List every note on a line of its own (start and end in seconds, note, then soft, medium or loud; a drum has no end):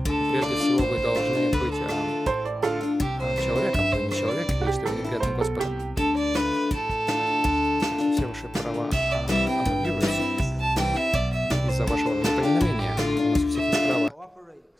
0.05 0.57 D2 medium
0.05 0.40 D3 medium
0.05 0.44 A4 medium
0.05 kick medium
0.05 closed hi-hat medium
0.24 closed hi-hat medium
0.42 0.59 D3 medium
0.42 0.60 A3 medium
0.42 0.60 D4 medium
0.42 0.59 F4 medium
0.42 0.79 D5 loud
0.42 cross-stick medium
0.42 closed hi-hat medium
0.60 0.79 D4 soft
0.60 0.78 F4 medium
0.60 closed hi-hat medium
0.78 1.31 A1 medium
0.78 1.49 A2 medium
0.78 1.54 C5 loud
0.78 kick loud
0.78 closed hi-hat medium
0.97 kick medium
0.97 closed hi-hat medium
1.15 1.33 D3 medium
1.15 1.33 A3 medium
1.15 1.34 D4 medium
1.15 1.32 F4 medium
1.15 cross-stick loud
1.15 closed hi-hat medium
1.33 1.52 D4 soft
1.33 1.52 F4 medium
1.33 closed hi-hat medium
1.53 2.05 D2 medium
1.53 1.87 D3 medium
1.53 1.71 B4 medium
1.53 kick loud
1.53 closed hi-hat medium
1.71 2.41 A4 medium
1.71 closed hi-hat medium
1.88 2.24 D3 medium
1.88 2.25 A3 medium
1.88 2.25 D4 medium
1.88 2.26 F4 medium
1.88 cross-stick loud
1.88 closed hi-hat medium
2.08 closed hi-hat medium
2.26 2.79 A1 medium
2.26 2.97 A2 medium
2.26 2.45 C5 loud
2.26 kick medium
2.26 closed hi-hat medium
2.45 2.63 D5 medium
2.45 closed hi-hat medium
2.62 2.81 D3 soft
2.62 2.81 A3 medium
2.62 2.82 D4 medium
2.62 2.89 F4 medium
2.62 2.80 F4 medium
2.62 2.90 A4 medium
2.62 cross-stick medium
2.62 closed hi-hat medium
2.81 3.00 D4 soft
2.81 2.99 F4 medium
2.81 closed hi-hat medium
3.00 3.52 C2 medium
3.00 3.70 C3 medium
3.00 3.18 G4 medium
3.00 kick medium
3.00 closed hi-hat medium
3.19 3.75 C5 medium
3.19 closed hi-hat medium
3.36 3.55 E3 medium
3.36 3.55 G3 soft
3.36 3.55 C4 medium
3.36 3.54 E4 medium
3.36 cross-stick medium
3.36 closed hi-hat medium
3.56 3.75 C4 soft
3.56 3.74 E4 soft
3.56 closed hi-hat medium
3.73 4.45 G2 medium
3.73 4.26 G2 medium
3.73 3.94 E5 loud
3.73 kick loud
3.73 closed hi-hat medium
3.92 4.09 C5 medium
3.92 kick medium
3.92 closed hi-hat medium
4.10 4.46 E3 medium
4.10 4.47 G3 medium
4.10 4.47 C4 soft
4.10 4.47 E4 medium
4.10 4.29 C5 medium
4.10 cross-stick loud
4.10 closed hi-hat medium
4.28 4.66 D5 medium
4.28 closed hi-hat medium
4.49 4.75 C2 medium
4.49 5.19 C3 medium
4.49 kick loud
4.49 closed hi-hat medium
4.61 4.64 F#4 medium
4.66 4.85 G4 medium
4.66 closed hi-hat medium
4.85 5.17 A1 medium
4.85 5.04 E3 medium
4.85 5.04 G3 medium
4.85 5.04 C4 medium
4.85 5.03 E4 medium
4.85 5.21 A4 medium
4.85 cross-stick loud
4.85 closed hi-hat medium
5.04 5.23 C4 soft
5.04 5.22 E4 medium
5.04 closed hi-hat medium
5.20 5.54 B1 medium
5.20 5.58 B2 medium
5.20 5.39 C5 medium
5.20 kick loud
5.20 closed hi-hat medium
5.41 5.59 A4 medium
5.41 closed hi-hat medium
5.59 5.91 C2 medium
5.59 5.95 C3 medium
5.59 5.86 G4 medium
5.59 cross-stick loud
5.59 closed hi-hat medium
5.79 closed hi-hat medium
5.97 6.49 D2 medium
5.97 6.33 D3 medium
5.97 6.14 A4 medium
5.97 kick loud
5.97 closed hi-hat medium
6.16 6.37 D5 medium
6.16 closed hi-hat medium
6.34 6.69 D3 medium
6.34 6.69 A3 soft
6.34 6.69 D4 medium
6.34 6.70 F4 medium
6.34 6.71 B4 medium
6.34 snare medium
6.34 closed hi-hat medium
6.53 closed hi-hat medium
6.71 7.23 A1 medium
6.71 7.41 A2 medium
6.71 8.53 A4 loud
6.71 kick loud
6.71 closed hi-hat medium
6.89 kick medium
6.89 closed hi-hat medium
7.07 7.42 D3 soft
7.07 7.43 A3 medium
7.07 7.43 D4 medium
7.07 7.44 F4 medium
7.07 snare loud
7.07 closed hi-hat medium
7.27 closed hi-hat soft
7.44 7.97 D2 medium
7.44 7.79 D3 medium
7.44 kick loud
7.44 closed hi-hat medium
7.64 closed hi-hat medium
7.80 7.98 D3 soft
7.80 7.99 A3 medium
7.80 7.99 D4 medium
7.80 7.97 F4 medium
7.80 snare medium
7.80 closed hi-hat medium
7.98 8.18 D4 soft
7.98 8.17 F4 soft
7.98 closed hi-hat medium
8.17 8.70 A1 medium
8.17 8.88 A2 medium
8.17 kick loud
8.17 closed hi-hat medium
8.37 closed hi-hat medium
8.54 8.89 D3 medium
8.54 8.90 A3 soft
8.54 8.90 D4 soft
8.54 8.91 F4 medium
8.54 snare medium
8.54 closed hi-hat medium
8.74 closed hi-hat medium
8.91 9.44 C2 medium
8.91 9.62 C3 medium
8.91 9.13 E5 medium
8.91 kick loud
8.91 crash medium
9.11 9.29 D5 medium
9.11 closed hi-hat medium
9.28 9.46 E3 medium
9.28 9.47 G3 medium
9.28 9.47 C4 medium
9.28 9.46 E4 medium
9.28 9.47 E5 medium
9.28 snare medium
9.28 closed hi-hat medium
9.47 9.66 C4 soft
9.47 9.65 E4 medium
9.47 9.86 G5 medium
9.47 closed hi-hat medium
9.65 10.18 G1 medium
9.65 10.36 G2 medium
9.65 kick loud
9.65 closed hi-hat medium
9.84 10.02 E5 medium
9.84 closed hi-hat medium
10.01 10.19 E3 medium
10.01 10.20 G3 medium
10.01 10.20 C4 medium
10.01 10.18 E4 medium
10.01 10.39 E5 medium
10.01 snare loud
10.01 closed hi-hat medium
10.19 10.39 C4 medium
10.19 10.38 E4 medium
10.19 closed hi-hat medium
10.38 10.92 C2 medium
10.38 11.09 C3 medium
10.38 kick loud
10.38 closed hi-hat medium
10.58 10.77 A5 medium
10.58 closed hi-hat medium
10.76 10.94 E3 medium
10.76 10.95 G3 medium
10.76 10.95 C4 medium
10.76 10.93 E4 medium
10.76 10.98 G5 medium
10.76 snare medium
10.76 closed hi-hat medium
10.94 11.14 C4 soft
10.94 11.13 E4 medium
10.94 11.16 E5 medium
10.94 closed hi-hat medium
11.13 11.45 B1 medium
11.13 11.49 B2 medium
11.13 11.32 D5 medium
11.13 kick loud
11.13 closed hi-hat medium
11.32 11.52 E5 medium
11.32 closed hi-hat medium
11.50 11.82 C2 medium
11.50 11.86 C3 medium
11.50 11.70 D5 medium
11.50 snare loud
11.50 closed hi-hat medium
11.68 11.88 C5 medium
11.68 closed hi-hat medium
11.87 12.39 D2 medium
11.87 12.23 D3 medium
11.87 12.07 A4 medium
11.87 kick loud
11.87 closed hi-hat medium
12.05 12.23 C5 medium
12.05 closed hi-hat medium
12.22 12.42 D3 medium
12.22 12.43 A3 medium
12.22 12.43 D4 medium
12.22 12.41 A4 medium
12.22 snare loud
12.22 closed hi-hat medium
12.26 12.42 F4 medium
12.42 12.62 D4 soft
12.42 12.61 F4 medium
12.42 12.62 G4 medium
12.42 closed hi-hat medium
12.60 13.13 A1 medium
12.60 13.31 A2 medium
12.60 12.80 E4 medium
12.60 kick loud
12.60 closed hi-hat medium
12.79 12.99 G4 medium
12.79 closed hi-hat medium
12.97 13.16 D3 medium
12.97 13.16 A3 medium
12.97 13.16 D4 medium
12.97 13.34 F4 medium
12.97 13.16 F4 medium
12.97 snare loud
12.97 closed hi-hat medium
13.17 13.36 D4 medium
13.17 13.35 F4 medium
13.17 closed hi-hat medium
13.35 13.87 D2 medium
13.35 13.71 D3 medium
13.35 kick loud
13.35 closed hi-hat medium
13.54 14.08 E5 loud
13.54 closed hi-hat medium
13.72 13.90 D3 medium
13.72 13.91 A3 medium
13.72 13.91 D4 medium
13.72 13.89 F4 medium
13.72 snare loud
13.72 closed hi-hat medium
13.91 14.08 D4 soft
13.91 14.08 F4 medium
13.91 closed hi-hat medium